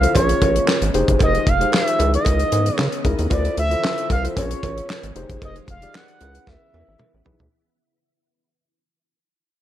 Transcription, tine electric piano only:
0.03 E4 F4 A4 C5
0.15 C#4 F4 G#4 C#5
0.94 D#4 G4 G#4 C5
1.60 D#4 G4 G#4 C5
1.98 D#4 E4 G#4 B4
3.04 D#4 E4 G#4 A#4
3.30 E4 F4 A4 C5
3.71 E4 F4 A4 C5
4.24 E4 F4 A4 C5
4.36 C#4 F4 G#4 C#5
5.16 D#4 G4 G#4 C5
5.82 D#4 G4 G#4 D5
6.21 C#4 E4 G#4 B4
7.25 D#4 E4 G#4 B4

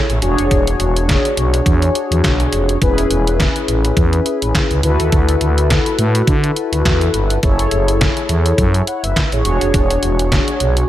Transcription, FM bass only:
0.09 A1
0.22 E1
0.38 F1
0.51 E1
0.79 E1
1.37 B1
1.66 E2
2.11 E2
2.24 B1
2.52 F1
2.82 E1
3.10 E1
3.68 A1
3.97 E2
4.42 A1
4.71 C#2
4.84 D2
5.00 D#2
5.12 D2
5.41 D2
5.98 A2
6.27 D3
6.72 D2
6.85 E2
7.14 G1
7.43 F#1
7.72 F#1
8.29 E2
8.58 F#2
9.03 F#1
9.32 A1
9.45 E1
9.61 F1
9.74 E1
10.03 E1
10.61 B1

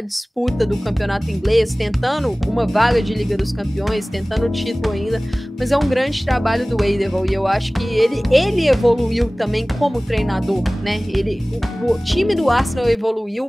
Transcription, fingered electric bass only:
0.49 B1
0.85 A#1
0.97 A#1
1.21 D#2
1.46 C#2
1.69 B1
1.95 B2
2.18 D#2
2.32 A#1
2.44 B1
2.80 A#1
2.92 G#1
3.15 A#1
3.40 B1
3.64 C#2
4.13 E1
4.37 F#1
4.74 E1
4.85 E1
5.10 B1
5.58 G#1
5.82 F#2
6.07 G#1
6.20 E1
6.31 F#1
6.69 B1
6.80 G#1
7.05 F#1
7.29 G#1
7.53 B1
7.77 F#2
7.89 B1
8.14 A#1
8.25 B1
8.62 A#1
8.73 A#1
8.98 C#2
9.46 B1
9.70 B2
9.94 B1
10.07 A#1
10.18 B1
10.55 A#1
10.67 G#1
10.90 F#1
11.15 G#1
11.39 A#1
11.87 E1
12.12 F#1
12.48 E1
12.60 E1
12.85 G#1

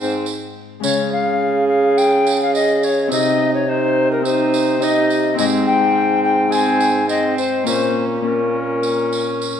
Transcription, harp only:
Already playing: G#2 G#3 C4 D#4
0.80 C#3 G#3 C#4 F4
3.08 C3 C4 D#4 G4
4.21 C4 D#4 G4
4.78 C4 D#4 G4
5.35 G#2 C4 D#4 G#4
6.48 C4 D#4 G#4
7.64 A#2 A#3 C#4 F4
8.21 A#3 C#4 F4

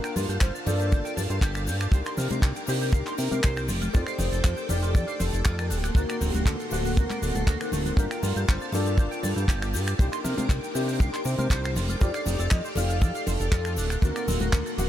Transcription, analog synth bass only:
0.16 G2
0.29 G2
0.41 G1
0.67 G2
0.92 G1
1.17 G2
1.30 G2
1.41 G1
1.67 G2
1.92 C2
2.18 C3
2.31 C3
2.42 C2
2.68 C3
2.92 C2
3.18 C3
3.31 C3
3.44 C2
3.69 F1
3.94 F2
4.19 F1
4.32 F1
4.44 F2
4.70 F1
4.95 F2
5.20 F1
5.33 F1
5.46 F2
5.71 D1
5.95 D2
6.21 D1
6.34 D1
6.46 D2
6.71 D1
6.97 D2
7.22 D1
7.35 D1
7.47 D2
7.72 D1
7.97 G1
8.23 G2
8.36 G2
8.48 G1
8.73 G2
8.98 G1
9.23 G2
9.37 G2
9.48 G1
9.74 G2
9.99 C2
10.24 C3
10.38 C3
10.49 C2
10.75 C3
11.00 C2
11.25 C3
11.38 C3
11.50 C2
11.76 F1
12.01 F2
12.26 F1
12.39 F1
12.51 F2
12.76 F1
13.02 F2
13.27 F1
13.40 F1
13.52 F2
13.77 D1
14.02 D2
14.28 D1
14.41 D1
14.53 D2
14.78 D1

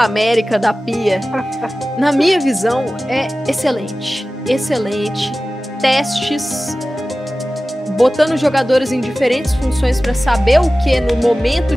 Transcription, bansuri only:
0.04 F5
0.92 G5
1.80 G5
2.10 G5
2.39 F5
2.70 D#5
5.04 G5
5.92 F5
6.51 D#5
6.80 D5
6.97 D#5
10.33 G5
10.62 F5 G5
10.92 D#5
11.21 D5
11.50 C5

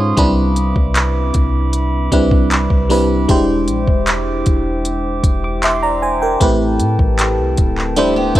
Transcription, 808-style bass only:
Already playing: G#2
0.17 C2
0.76 C2
1.35 C2
2.12 C2
2.70 C2
3.29 E1
3.67 A#1
3.87 E1
4.47 E1
5.23 E1
6.41 A1
6.80 A2
6.99 A1
7.38 C2
7.58 D1
8.35 D1

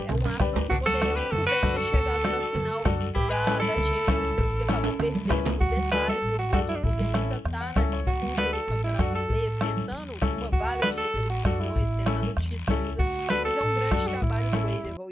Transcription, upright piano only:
0.41 D4 G4 B4
1.02 D4 F#4 A4
1.63 D4 F#4 A4
2.24 D4 F#4 A4
2.85 D4 F#4 A4
3.47 C#4 E4 A4
4.08 C#4 E4 A4
4.69 C#4 E4 A4
5.29 C#4 E4 B4
5.93 D4 F#4 A4
6.53 D4 F#4 A4
7.14 C#4 E4 A4
7.61 F#5
7.77 C#4 E4 A4 E5
7.93 C#5
8.38 D4 F#4 A4
8.99 D4 F#4 A4
9.62 C#4 E4 A4
10.21 C#4 E4 A4
10.83 D4 F#4 A4
11.45 D4 F#4 A4
12.06 C#4 E4 A4
12.70 C#4 E4 A4
13.30 D4 F#4 A4
13.91 D4 F#4 A4
14.53 C#4 E4 A4

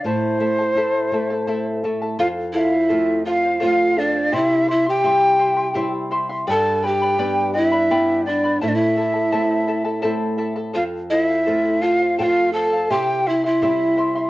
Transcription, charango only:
0.05 E4 A4 C5 E5 A5
0.40 E4 A4 E5 A5
0.59 E4 A4 A5
0.76 E4 A4 C5 E5 A5
1.13 E4 A4 E5 A5
1.30 E4 A4 A5
1.47 E4 A4 C5 E5 A5
1.84 E4 A4 E5 A5
2.02 E4 A4 A5
2.19 A4 C5 F5
2.54 A4 C5 F5
2.72 C5 F5
2.89 A4 C5
3.25 A4 C5 F5
3.43 C5 F5
3.60 A4 C5 F5
3.96 A4 C5 F5
4.14 C5 F5
4.32 E4 G4 C5 E5 C6
4.67 E4 C5 E5 C6
4.86 E4 E5 C6
5.04 E4 G4 C5 E5 C6
5.39 E4 C5 E5 C6
5.57 E4 E5 C6
5.74 E4 G4 C5 E5 C6
6.11 E4 C5 E5 C6
6.29 E4 E5 C6
6.47 G4 B4 D5 G5 B5
6.82 B4 D5 G5 B5
7.02 B4 D5 B5
7.18 G4 B4 D5 G5 B5
7.54 B4 D5 G5 B5
7.72 B4 D5 B5
7.91 G4 B4 D5 G5 B5
8.26 B4 D5 G5 B5
8.44 B4 D5 B5
8.61 E4 A4 C5 E5 A5
8.97 E4 A4 E5 A5
9.14 E4 A4 A5
9.32 E4 A4 C5 E5 A5
9.67 E4 A4 E5 A5
9.85 E4 A4 A5
10.02 E4 A4 C5 E5 A5
10.38 E4 A4 E5 A5
10.56 E4 A4 A5
10.73 A4 C5 F5
11.11 A4 C5 F5
11.29 C5 F5
11.46 A4 C5
11.81 A4 C5 F5
12.00 C5 F5
12.18 A4 C5 F5
12.54 A4 C5 F5
12.73 C5 F5
12.90 E4 G4 C5 E5 C6
13.26 E4 C5 E5 C6
13.43 E4 E5 C6
13.62 E4 G4 C5 E5 C6
13.97 E4 C5 E5 C6
14.15 E4 E5 C6

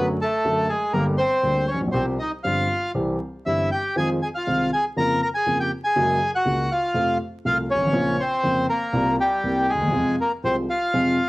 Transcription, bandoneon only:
0.21 A3 A4
0.69 G#3 G#4
0.93 A#3 A#4
1.18 C4 C5
1.68 C#4 C#5
1.92 C4 C5
2.19 D#4 D#5
2.44 F4 F5
3.46 E4 E5
3.71 G4 G5
3.97 G#4 G#5
4.22 G#4 G#5
4.35 F4 F5
4.73 G#4 G#5
4.98 A#4 A#5
5.23 A#4 A#5
5.35 G#4 G#5
5.60 G4 G5
5.84 G#4 G#5
6.35 F#4 F#5
6.72 F4 F5
7.46 F4 F5
7.71 C#4 C#5
8.20 C4 C5
8.69 A#3 A#4
9.20 G3 G4
9.69 G#3 G#4
10.21 A#3 A#4
10.44 C4 C5
10.70 F4 F5

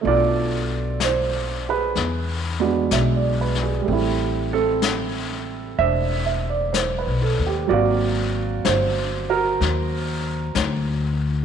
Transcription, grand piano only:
0.01 B2 A3 D4
0.06 F4 A4 D5
1.04 C5
1.69 G#4 B4
2.60 G#3 B3 D4 F#4
2.93 E5
3.16 D5
3.41 B4
3.63 G#4
3.82 G3 A3
3.89 C4 E4
4.53 C4 A4
5.79 D4 C5 E5
6.26 E5
6.50 D5
6.73 C5
6.98 B4
7.22 A4
7.47 G4
7.67 F#3 A#3 C4 F#4 D5
7.73 F5
8.65 C5
9.30 F#4 A#4

